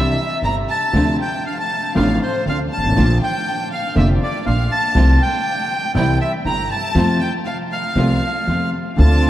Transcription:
Already playing: upright piano C2 C3 E3 G3 D4, upright bass C2, string section C4 D4 E4, violin section E5, bandoneon E5
0.42 upright piano G1 G2, upright bass G1, string section C4 D4 E4, violin section A#5, bandoneon A#5
0.70 violin section A5, bandoneon A5
0.93 upright piano D2 C3 D3 F3 A3 D4, upright bass D2, string section C4 D4 F4
1.21 violin section G5, bandoneon G5
1.46 violin section F5, bandoneon F5
1.59 violin section A5, bandoneon A5
1.95 upright piano A1 A2 C3 F3 A3 D4, upright bass A1, string section C4 D4 F4, bandoneon F5, violin section F5
2.22 violin section C5, bandoneon C5
2.45 upright piano D2 D3, upright bass D2, string section C4 D4 F4, violin section F5
2.49 bandoneon F5
2.72 violin section A5, bandoneon A5
2.77 upright piano G1, upright bass G1
2.83 upright piano G#1, upright bass G#1
2.89 upright piano A1, upright bass A1
2.96 upright piano A#1 A#2 D3 F3 A#3 F4, upright bass A#1, string section A#3 D4 F4
3.22 violin section G5, bandoneon G5
3.73 violin section F5, bandoneon F5
3.95 upright piano F1 F2 D3 F3 A#3 F4, upright bass F1, string section A#3 D4 F4, violin section E5, bandoneon E5
4.23 violin section D5, bandoneon D5
4.46 upright piano A#1 A#2, upright bass A#1, string section A#3 D4 F4, bandoneon F5, violin section F5
4.72 bandoneon A5, violin section A5
4.95 upright piano C2 C3 F3 A3 F4, upright bass C2, string section A3 C4 F4
5.21 violin section G5, bandoneon G5
5.94 upright bass C2, upright piano C2 C3 E3 G3 E4, string section G3 C4 E4, violin section G5, bandoneon G5
6.21 violin section E5, bandoneon E5
6.45 upright bass G1, upright piano G1 G2, string section G3 C4 E4, violin section A#5, bandoneon A#5
6.71 violin section A5, bandoneon A5
6.95 upright bass F2, upright piano F2 C3 F3 A3 F4, string section A3 C4 F4
7.20 violin section G5, bandoneon G5
7.45 violin section F5, bandoneon F5
7.70 violin section F5, bandoneon F5
7.96 upright bass C2, upright piano C2 C3 F3 A3 F4, string section A3 C4 F4
8.47 upright bass F2, upright piano F2 F3, string section A3 C4 F4
8.96 upright piano D2 D3 A3 C4 F4, upright bass D2, string section C4 D4 F4, violin section A5, bandoneon A5

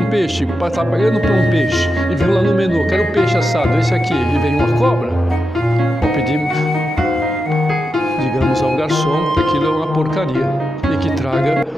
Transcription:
Already playing: bass clarinet A#2, flute F5
0.00 grand piano C#4, frame drum
0.23 bass clarinet F2
0.49 grand piano C#4, frame drum
0.73 bass clarinet A#2, grand piano C4, flute C#5, frame drum
0.99 grand piano C#4, flute D#5
1.22 bass clarinet A#2, grand piano C#4, frame drum
1.71 bass clarinet F2, grand piano F4
1.97 grand piano C#4
2.19 bass clarinet A#2, grand piano F4, flute C#5, frame drum
2.44 grand piano C#4
2.67 bass clarinet F2, flute D#5
2.92 grand piano G#4, frame drum
3.15 bass clarinet A#2, grand piano F4, flute F5
3.40 grand piano D#4
3.58 flute F#5
3.64 bass clarinet A#2, grand piano F4, flute F5, frame drum
3.87 flute F#5, frame drum
4.11 bass clarinet F2, grand piano F4, flute G#5
4.36 grand piano D#4
4.59 bass clarinet A#2, grand piano F4, frame drum
4.83 grand piano F4
5.07 bass clarinet F2
5.29 grand piano D#4, flute F#5, frame drum
5.54 bass clarinet A#2, grand piano F4, flute F5
5.79 grand piano C#4
6.00 bass clarinet G#2, grand piano D#4, flute F#5, frame drum
6.26 frame drum
6.49 bass clarinet D#3, grand piano F#4
6.74 grand piano D#4
6.96 bass clarinet G#2, grand piano F#4, flute F5, frame drum
7.22 grand piano D#4
7.44 bass clarinet D#3, flute F#5
7.69 grand piano G#4, frame drum
7.92 bass clarinet G#2, grand piano F4, flute G#5
8.19 grand piano D#4
8.41 bass clarinet G#2, grand piano F4, flute G#5, frame drum
8.88 bass clarinet D#3, grand piano F4, flute C6, frame drum
9.13 grand piano D#4
9.36 bass clarinet G#2, grand piano F4, frame drum
9.60 grand piano F4, frame drum
9.85 bass clarinet D#3
10.09 grand piano D#4, frame drum
10.34 bass clarinet C#3, grand piano F4, frame drum
10.60 grand piano D#4
10.83 bass clarinet F#2, grand piano C#4, frame drum
11.08 flute D#5
11.31 bass clarinet C#3, grand piano F4, flute F5
11.56 grand piano C#4

